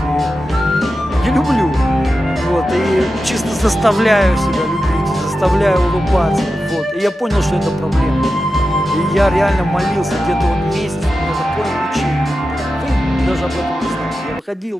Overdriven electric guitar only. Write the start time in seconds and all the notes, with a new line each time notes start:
Already playing: D2
0.48 G2
0.80 D2
1.11 D2
1.73 C3
2.04 F2
2.36 D2
2.66 F2
2.96 D2
3.59 G2
4.21 C3
4.53 G2
4.82 G2
5.75 A#2
6.06 G2
6.37 G2
7.31 G2
7.92 C3
8.23 G2
8.54 G2
9.16 F2
9.47 A#2
9.78 G2
10.09 A#2
10.40 G2
11.01 D2 A2 D3 A3 C4 F4
11.34 D3 A3 C4 F4
11.64 D3 A3 C4 F4
11.93 D2 A2 D3 A3 C4 F4
12.56 D3 A3 C4 F4
12.88 D2 A2 D3 A3 C4 F4
13.18 D3 A3 C4 F4
13.49 D3 A3 C4 F4
13.79 D2 A2 D3 A3 C4 F4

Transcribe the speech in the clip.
и не люблю, вот, и чисто заставляю себя любить, заставляю улыбаться, вот, и я понял, что это проблема– и я реально молился, где-то вот месяц у меня такое мучение было. Вы даже об этом не знаете. Я выходил,